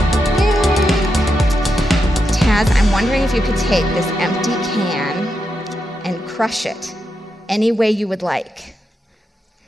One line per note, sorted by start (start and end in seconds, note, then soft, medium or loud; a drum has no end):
0.00 0.10 D2 medium
0.00 2.38 E3 medium
0.00 2.38 A3 medium
0.00 2.38 D4 medium
0.00 2.38 F#4 medium
0.00 closed hi-hat soft
0.13 0.23 D2 medium
0.13 closed hi-hat medium
0.26 0.36 D1 medium
0.26 closed hi-hat medium
0.38 kick loud
0.38 closed hi-hat soft
0.51 closed hi-hat soft
0.64 0.74 D2 medium
0.64 closed hi-hat medium
0.76 0.86 D2 medium
0.76 closed hi-hat medium
0.89 kick loud
0.89 snare loud
0.89 closed hi-hat medium
1.02 closed hi-hat soft
1.14 1.24 D2 medium
1.14 closed hi-hat medium
1.27 1.37 D2 medium
1.27 closed hi-hat medium
1.40 kick loud
1.40 closed hi-hat medium
1.53 closed hi-hat soft
1.65 1.75 D1 medium
1.65 closed hi-hat medium
1.78 1.88 D1 medium
1.78 snare soft
1.78 closed hi-hat soft
1.91 kick loud
1.91 snare loud
1.91 closed hi-hat soft
2.03 2.13 C2 medium
2.03 closed hi-hat soft
2.16 2.26 A1 medium
2.16 closed hi-hat medium
2.29 2.39 A1 medium
2.29 closed hi-hat medium
2.41 2.56 E1 medium
2.41 7.24 E3 medium
2.41 7.24 G3 medium
2.41 7.24 B3 medium
2.41 7.24 F#4 medium
2.41 kick loud
2.41 snare medium
2.41 impact medium
2.67 3.90 E1 medium
2.67 kick loud
2.67 crash medium